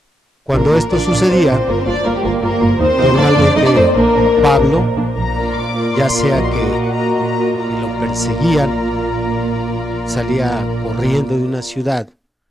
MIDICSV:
0, 0, Header, 1, 6, 480
1, 0, Start_track
1, 0, Key_signature, -2, "major"
1, 0, Tempo, 387097
1, 666, Time_signature, 3, 2, 24, 8
1, 1624, Tempo, 375000
1, 4504, Tempo, 397351
1, 8344, Tempo, 447761
1, 13998, End_track
2, 0, Start_track
2, 0, Title_t, "Violin section"
2, 0, Program_c, 0, 48
2, 661, Note_on_c, 0, 70, 44
2, 1110, Note_off_c, 0, 70, 0
2, 1147, Note_on_c, 0, 74, 47
2, 1618, Note_on_c, 0, 72, 54
2, 1625, Note_off_c, 0, 74, 0
2, 2101, Note_off_c, 0, 72, 0
2, 2106, Note_on_c, 0, 70, 55
2, 2218, Note_on_c, 0, 72, 52
2, 2224, Note_off_c, 0, 70, 0
2, 2340, Note_off_c, 0, 72, 0
2, 2348, Note_on_c, 0, 74, 52
2, 2581, Note_on_c, 0, 70, 53
2, 2584, Note_off_c, 0, 74, 0
2, 2700, Note_off_c, 0, 70, 0
2, 2703, Note_on_c, 0, 67, 51
2, 2818, Note_off_c, 0, 67, 0
2, 2825, Note_on_c, 0, 70, 52
2, 2918, Note_off_c, 0, 70, 0
2, 3065, Note_on_c, 0, 70, 66
2, 3529, Note_off_c, 0, 70, 0
2, 3541, Note_on_c, 0, 72, 75
2, 4010, Note_off_c, 0, 72, 0
2, 4023, Note_on_c, 0, 74, 77
2, 4503, Note_on_c, 0, 75, 79
2, 4508, Note_off_c, 0, 74, 0
2, 4621, Note_off_c, 0, 75, 0
2, 4621, Note_on_c, 0, 74, 65
2, 4743, Note_off_c, 0, 74, 0
2, 4743, Note_on_c, 0, 72, 71
2, 4989, Note_off_c, 0, 72, 0
2, 4995, Note_on_c, 0, 70, 66
2, 5966, Note_off_c, 0, 70, 0
2, 6451, Note_on_c, 0, 82, 60
2, 6888, Note_off_c, 0, 82, 0
2, 6918, Note_on_c, 0, 86, 52
2, 7389, Note_on_c, 0, 84, 56
2, 7390, Note_off_c, 0, 86, 0
2, 7855, Note_on_c, 0, 82, 62
2, 7860, Note_off_c, 0, 84, 0
2, 7974, Note_off_c, 0, 82, 0
2, 7982, Note_on_c, 0, 84, 51
2, 8029, Note_off_c, 0, 84, 0
2, 8093, Note_on_c, 0, 86, 54
2, 8190, Note_off_c, 0, 86, 0
2, 8344, Note_on_c, 0, 82, 52
2, 8388, Note_off_c, 0, 82, 0
2, 8458, Note_on_c, 0, 78, 48
2, 8562, Note_on_c, 0, 82, 50
2, 8567, Note_off_c, 0, 78, 0
2, 8786, Note_off_c, 0, 82, 0
2, 8799, Note_on_c, 0, 82, 51
2, 9267, Note_off_c, 0, 82, 0
2, 9280, Note_on_c, 0, 82, 35
2, 12972, Note_off_c, 0, 82, 0
2, 13998, End_track
3, 0, Start_track
3, 0, Title_t, "Violin section"
3, 0, Program_c, 1, 48
3, 654, Note_on_c, 1, 70, 54
3, 1107, Note_off_c, 1, 70, 0
3, 1130, Note_on_c, 1, 74, 58
3, 1607, Note_off_c, 1, 74, 0
3, 1609, Note_on_c, 1, 72, 57
3, 2096, Note_off_c, 1, 72, 0
3, 2096, Note_on_c, 1, 70, 72
3, 2219, Note_off_c, 1, 70, 0
3, 2233, Note_on_c, 1, 72, 58
3, 2335, Note_on_c, 1, 74, 67
3, 2347, Note_off_c, 1, 72, 0
3, 2573, Note_off_c, 1, 74, 0
3, 2577, Note_on_c, 1, 70, 64
3, 2698, Note_off_c, 1, 70, 0
3, 2702, Note_on_c, 1, 67, 50
3, 2749, Note_off_c, 1, 67, 0
3, 2815, Note_on_c, 1, 70, 72
3, 2910, Note_off_c, 1, 70, 0
3, 3047, Note_on_c, 1, 70, 68
3, 3520, Note_off_c, 1, 70, 0
3, 3527, Note_on_c, 1, 72, 99
3, 3999, Note_on_c, 1, 74, 89
3, 4002, Note_off_c, 1, 72, 0
3, 4490, Note_on_c, 1, 75, 86
3, 4496, Note_off_c, 1, 74, 0
3, 4541, Note_off_c, 1, 75, 0
3, 4615, Note_on_c, 1, 74, 82
3, 4665, Note_off_c, 1, 74, 0
3, 4727, Note_on_c, 1, 72, 75
3, 4824, Note_off_c, 1, 72, 0
3, 4972, Note_on_c, 1, 70, 70
3, 5935, Note_off_c, 1, 70, 0
3, 6678, Note_on_c, 1, 74, 33
3, 6682, Note_on_c, 1, 70, 35
3, 7135, Note_off_c, 1, 70, 0
3, 7136, Note_off_c, 1, 74, 0
3, 7149, Note_on_c, 1, 70, 32
3, 7150, Note_on_c, 1, 74, 35
3, 7606, Note_off_c, 1, 74, 0
3, 7608, Note_off_c, 1, 70, 0
3, 7621, Note_on_c, 1, 74, 36
3, 7622, Note_on_c, 1, 70, 33
3, 7851, Note_off_c, 1, 70, 0
3, 7854, Note_off_c, 1, 74, 0
3, 7861, Note_on_c, 1, 75, 35
3, 7865, Note_on_c, 1, 70, 33
3, 8082, Note_off_c, 1, 70, 0
3, 8084, Note_off_c, 1, 75, 0
3, 8097, Note_on_c, 1, 70, 34
3, 8098, Note_on_c, 1, 75, 34
3, 8547, Note_off_c, 1, 70, 0
3, 8551, Note_off_c, 1, 75, 0
3, 8559, Note_on_c, 1, 70, 35
3, 8564, Note_on_c, 1, 75, 35
3, 9025, Note_off_c, 1, 70, 0
3, 9026, Note_off_c, 1, 75, 0
3, 9038, Note_on_c, 1, 70, 28
3, 9039, Note_on_c, 1, 75, 29
3, 9278, Note_off_c, 1, 70, 0
3, 9283, Note_off_c, 1, 75, 0
3, 9290, Note_on_c, 1, 70, 30
3, 9291, Note_on_c, 1, 74, 27
3, 12978, Note_off_c, 1, 70, 0
3, 12978, Note_off_c, 1, 74, 0
3, 13998, End_track
4, 0, Start_track
4, 0, Title_t, "Viola section"
4, 0, Program_c, 2, 48
4, 663, Note_on_c, 2, 62, 38
4, 664, Note_on_c, 2, 65, 38
4, 760, Note_off_c, 2, 62, 0
4, 760, Note_off_c, 2, 65, 0
4, 890, Note_on_c, 2, 65, 33
4, 892, Note_on_c, 2, 62, 35
4, 990, Note_off_c, 2, 65, 0
4, 991, Note_off_c, 2, 62, 0
4, 1140, Note_on_c, 2, 62, 35
4, 1143, Note_on_c, 2, 65, 35
4, 1238, Note_off_c, 2, 62, 0
4, 1240, Note_off_c, 2, 65, 0
4, 1374, Note_on_c, 2, 65, 35
4, 1378, Note_on_c, 2, 62, 33
4, 1472, Note_off_c, 2, 65, 0
4, 1475, Note_off_c, 2, 62, 0
4, 1620, Note_on_c, 2, 62, 37
4, 1621, Note_on_c, 2, 65, 36
4, 1718, Note_off_c, 2, 62, 0
4, 1718, Note_off_c, 2, 65, 0
4, 1862, Note_on_c, 2, 62, 38
4, 1866, Note_on_c, 2, 65, 37
4, 1958, Note_off_c, 2, 62, 0
4, 1961, Note_off_c, 2, 65, 0
4, 2102, Note_on_c, 2, 65, 50
4, 2103, Note_on_c, 2, 58, 45
4, 2198, Note_off_c, 2, 65, 0
4, 2199, Note_off_c, 2, 58, 0
4, 2331, Note_on_c, 2, 58, 44
4, 2335, Note_on_c, 2, 65, 42
4, 2429, Note_off_c, 2, 58, 0
4, 2432, Note_off_c, 2, 65, 0
4, 2570, Note_on_c, 2, 65, 42
4, 2574, Note_on_c, 2, 58, 43
4, 2667, Note_off_c, 2, 65, 0
4, 2670, Note_off_c, 2, 58, 0
4, 2813, Note_on_c, 2, 58, 45
4, 2813, Note_on_c, 2, 65, 43
4, 2909, Note_off_c, 2, 58, 0
4, 2909, Note_off_c, 2, 65, 0
4, 3042, Note_on_c, 2, 58, 52
4, 3043, Note_on_c, 2, 65, 50
4, 3140, Note_off_c, 2, 58, 0
4, 3141, Note_off_c, 2, 65, 0
4, 3274, Note_on_c, 2, 65, 49
4, 3276, Note_on_c, 2, 58, 47
4, 3374, Note_off_c, 2, 65, 0
4, 3375, Note_off_c, 2, 58, 0
4, 3524, Note_on_c, 2, 63, 62
4, 3528, Note_on_c, 2, 58, 61
4, 3623, Note_off_c, 2, 63, 0
4, 3625, Note_off_c, 2, 58, 0
4, 3769, Note_on_c, 2, 63, 60
4, 3772, Note_on_c, 2, 58, 57
4, 3866, Note_off_c, 2, 63, 0
4, 3869, Note_off_c, 2, 58, 0
4, 4005, Note_on_c, 2, 58, 58
4, 4009, Note_on_c, 2, 62, 54
4, 4104, Note_off_c, 2, 58, 0
4, 4107, Note_off_c, 2, 62, 0
4, 4250, Note_on_c, 2, 58, 51
4, 4250, Note_on_c, 2, 62, 55
4, 4350, Note_off_c, 2, 58, 0
4, 4350, Note_off_c, 2, 62, 0
4, 4495, Note_on_c, 2, 63, 59
4, 4496, Note_on_c, 2, 57, 54
4, 4593, Note_off_c, 2, 57, 0
4, 4593, Note_off_c, 2, 63, 0
4, 4741, Note_on_c, 2, 63, 50
4, 4742, Note_on_c, 2, 57, 49
4, 4837, Note_off_c, 2, 63, 0
4, 4839, Note_off_c, 2, 57, 0
4, 4988, Note_on_c, 2, 62, 58
4, 4990, Note_on_c, 2, 58, 55
4, 5085, Note_off_c, 2, 62, 0
4, 5087, Note_off_c, 2, 58, 0
4, 5223, Note_on_c, 2, 62, 47
4, 5226, Note_on_c, 2, 58, 45
4, 5320, Note_off_c, 2, 62, 0
4, 5323, Note_off_c, 2, 58, 0
4, 5476, Note_on_c, 2, 62, 47
4, 5477, Note_on_c, 2, 58, 49
4, 5573, Note_off_c, 2, 62, 0
4, 5574, Note_off_c, 2, 58, 0
4, 5722, Note_on_c, 2, 58, 45
4, 5725, Note_on_c, 2, 62, 48
4, 5818, Note_off_c, 2, 58, 0
4, 5820, Note_off_c, 2, 62, 0
4, 5965, Note_on_c, 2, 58, 51
4, 5965, Note_on_c, 2, 62, 49
4, 6062, Note_off_c, 2, 58, 0
4, 6062, Note_off_c, 2, 62, 0
4, 6202, Note_on_c, 2, 58, 45
4, 6202, Note_on_c, 2, 62, 44
4, 6298, Note_off_c, 2, 58, 0
4, 6299, Note_off_c, 2, 62, 0
4, 6676, Note_on_c, 2, 58, 41
4, 6682, Note_on_c, 2, 65, 38
4, 7139, Note_off_c, 2, 65, 0
4, 7142, Note_off_c, 2, 58, 0
4, 7153, Note_on_c, 2, 65, 32
4, 7157, Note_on_c, 2, 58, 35
4, 7608, Note_off_c, 2, 58, 0
4, 7610, Note_off_c, 2, 65, 0
4, 7623, Note_on_c, 2, 58, 30
4, 7624, Note_on_c, 2, 65, 35
4, 7850, Note_off_c, 2, 58, 0
4, 7856, Note_off_c, 2, 65, 0
4, 7862, Note_on_c, 2, 66, 37
4, 7864, Note_on_c, 2, 58, 32
4, 8087, Note_off_c, 2, 58, 0
4, 8090, Note_off_c, 2, 66, 0
4, 8102, Note_on_c, 2, 58, 36
4, 8104, Note_on_c, 2, 66, 37
4, 8554, Note_off_c, 2, 66, 0
4, 8557, Note_off_c, 2, 58, 0
4, 8567, Note_on_c, 2, 66, 35
4, 8570, Note_on_c, 2, 58, 34
4, 9029, Note_off_c, 2, 58, 0
4, 9030, Note_off_c, 2, 66, 0
4, 9042, Note_on_c, 2, 58, 27
4, 9043, Note_on_c, 2, 66, 28
4, 9281, Note_off_c, 2, 58, 0
4, 9285, Note_off_c, 2, 66, 0
4, 9291, Note_on_c, 2, 65, 31
4, 9294, Note_on_c, 2, 58, 30
4, 12978, Note_off_c, 2, 65, 0
4, 12980, Note_off_c, 2, 58, 0
4, 13998, End_track
5, 0, Start_track
5, 0, Title_t, "Cello section"
5, 0, Program_c, 3, 48
5, 660, Note_on_c, 3, 58, 42
5, 1110, Note_off_c, 3, 58, 0
5, 1140, Note_on_c, 3, 62, 55
5, 1612, Note_off_c, 3, 62, 0
5, 1615, Note_on_c, 3, 60, 47
5, 2090, Note_off_c, 3, 60, 0
5, 2099, Note_on_c, 3, 58, 49
5, 2221, Note_off_c, 3, 58, 0
5, 2223, Note_on_c, 3, 60, 50
5, 2342, Note_off_c, 3, 60, 0
5, 2342, Note_on_c, 3, 62, 53
5, 2576, Note_off_c, 3, 62, 0
5, 2579, Note_on_c, 3, 58, 55
5, 2695, Note_on_c, 3, 55, 52
5, 2697, Note_off_c, 3, 58, 0
5, 2814, Note_off_c, 3, 55, 0
5, 2815, Note_on_c, 3, 58, 64
5, 3037, Note_off_c, 3, 58, 0
5, 3052, Note_on_c, 3, 58, 63
5, 3523, Note_off_c, 3, 58, 0
5, 3536, Note_on_c, 3, 60, 74
5, 4007, Note_off_c, 3, 60, 0
5, 4018, Note_on_c, 3, 62, 87
5, 4505, Note_off_c, 3, 62, 0
5, 4506, Note_on_c, 3, 63, 78
5, 4553, Note_off_c, 3, 63, 0
5, 4626, Note_on_c, 3, 62, 66
5, 4743, Note_off_c, 3, 62, 0
5, 4744, Note_on_c, 3, 60, 63
5, 4989, Note_off_c, 3, 60, 0
5, 4991, Note_on_c, 3, 58, 62
5, 5945, Note_off_c, 3, 58, 0
5, 6453, Note_on_c, 3, 46, 47
5, 6867, Note_off_c, 3, 46, 0
5, 6923, Note_on_c, 3, 46, 44
5, 7337, Note_off_c, 3, 46, 0
5, 7391, Note_on_c, 3, 46, 42
5, 7806, Note_off_c, 3, 46, 0
5, 7861, Note_on_c, 3, 46, 41
5, 8286, Note_off_c, 3, 46, 0
5, 8346, Note_on_c, 3, 46, 44
5, 8747, Note_off_c, 3, 46, 0
5, 8802, Note_on_c, 3, 46, 41
5, 9233, Note_off_c, 3, 46, 0
5, 9289, Note_on_c, 3, 46, 28
5, 12977, Note_off_c, 3, 46, 0
5, 13998, End_track
6, 0, Start_track
6, 0, Title_t, "Double bass section"
6, 0, Program_c, 4, 48
6, 666, Note_on_c, 4, 34, 39
6, 762, Note_off_c, 4, 34, 0
6, 905, Note_on_c, 4, 34, 38
6, 1001, Note_off_c, 4, 34, 0
6, 1140, Note_on_c, 4, 34, 45
6, 1237, Note_off_c, 4, 34, 0
6, 1384, Note_on_c, 4, 34, 42
6, 1480, Note_off_c, 4, 34, 0
6, 1617, Note_on_c, 4, 34, 41
6, 1715, Note_off_c, 4, 34, 0
6, 1863, Note_on_c, 4, 34, 43
6, 1959, Note_off_c, 4, 34, 0
6, 2099, Note_on_c, 4, 31, 45
6, 2196, Note_off_c, 4, 31, 0
6, 2343, Note_on_c, 4, 31, 48
6, 2438, Note_off_c, 4, 31, 0
6, 2578, Note_on_c, 4, 31, 57
6, 2674, Note_off_c, 4, 31, 0
6, 2816, Note_on_c, 4, 31, 54
6, 2911, Note_off_c, 4, 31, 0
6, 3051, Note_on_c, 4, 31, 58
6, 3147, Note_off_c, 4, 31, 0
6, 3291, Note_on_c, 4, 31, 60
6, 3388, Note_off_c, 4, 31, 0
6, 3526, Note_on_c, 4, 39, 60
6, 3624, Note_off_c, 4, 39, 0
6, 3773, Note_on_c, 4, 39, 63
6, 3870, Note_off_c, 4, 39, 0
6, 4011, Note_on_c, 4, 41, 65
6, 4109, Note_off_c, 4, 41, 0
6, 4255, Note_on_c, 4, 41, 64
6, 4354, Note_off_c, 4, 41, 0
6, 4502, Note_on_c, 4, 41, 61
6, 4598, Note_off_c, 4, 41, 0
6, 4741, Note_on_c, 4, 41, 64
6, 4838, Note_off_c, 4, 41, 0
6, 4988, Note_on_c, 4, 34, 60
6, 5084, Note_off_c, 4, 34, 0
6, 5238, Note_on_c, 4, 34, 50
6, 5334, Note_off_c, 4, 34, 0
6, 5482, Note_on_c, 4, 34, 64
6, 5579, Note_off_c, 4, 34, 0
6, 5724, Note_on_c, 4, 34, 55
6, 5820, Note_off_c, 4, 34, 0
6, 5967, Note_on_c, 4, 34, 57
6, 6063, Note_off_c, 4, 34, 0
6, 6207, Note_on_c, 4, 34, 52
6, 6303, Note_off_c, 4, 34, 0
6, 6450, Note_on_c, 4, 34, 42
6, 6843, Note_off_c, 4, 34, 0
6, 7866, Note_on_c, 4, 34, 41
6, 8267, Note_off_c, 4, 34, 0
6, 9287, Note_on_c, 4, 34, 28
6, 12976, Note_off_c, 4, 34, 0
6, 13998, End_track
0, 0, End_of_file